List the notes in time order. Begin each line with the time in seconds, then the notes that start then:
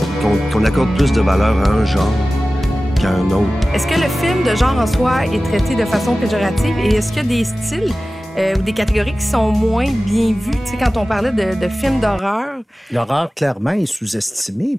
Already playing: D2 D3 F#3 F#4 A4 B4 D5 F#5 D6
0.00 D3 A3, snare, closed hi-hat
0.34 D3 D4, closed hi-hat
0.65 B1 D3 F#3 A3, kick, closed hi-hat
0.99 C#2 C#3 E3 A4 C#5 E5 C#6, kick, closed hi-hat
1.03 C#3
1.32 C#3 E3, closed hi-hat
1.65 C#2 C#3 C#4 F#4, kick, closed hi-hat
1.97 C#3 E3, snare, closed hi-hat
2.31 C#3 A3, closed hi-hat
2.63 C#2 C#3 E3, kick, closed hi-hat
2.96 D2 F3 F4 D5 F5 D6, kick, closed hi-hat
3.29 D3 F3, closed hi-hat
3.34 A2
3.62 D2 C#3 D4, kick, closed hi-hat
3.94 D3 F3, snare, closed hi-hat
3.99 B2
4.28 D3 A3, closed hi-hat
4.60 D2 D3 F3, kick, closed hi-hat
4.65 A2
4.93 E2 E3 E4 G#4 B4 E5 B5, kick, closed hi-hat
4.97 G#2
5.26 E3 B3, closed hi-hat
5.59 E2 E3 G#4, kick, closed hi-hat
5.91 E3 B3, snare, closed hi-hat
5.96 G#3
6.26 E3 D4, closed hi-hat
6.42 E4
6.57 G#1 E3 B3 E4, kick, closed hi-hat
6.91 A1, kick, crash
6.96 A3
7.24 A3, closed hi-hat
7.57 closed hi-hat
7.88 E2 E3, cross-stick, closed hi-hat
8.23 closed hi-hat
8.55 A3, kick, closed hi-hat
8.88 C#2 G#3, kick, closed hi-hat
9.21 closed hi-hat
9.55 F#3, cross-stick, closed hi-hat
9.86 G#1 G#3, cross-stick, closed hi-hat
10.20 closed hi-hat
10.53 B3, kick, closed hi-hat
10.85 D2 A3, kick, closed hi-hat
11.18 A3, closed hi-hat
11.52 closed hi-hat
11.84 A1 E3, cross-stick, closed hi-hat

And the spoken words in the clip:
qu'on accorde plus de valeur à un genre qu'à un autre. Est-ce que le film de genre en soi est traité de façon péjorative? Et est-ce qu'il y a des styles euh, ou des catégories qui sont moins bien vues? Tu sais, quand on parlait de, de films d'horreur, L'horreur, clairement, est sous-estimé.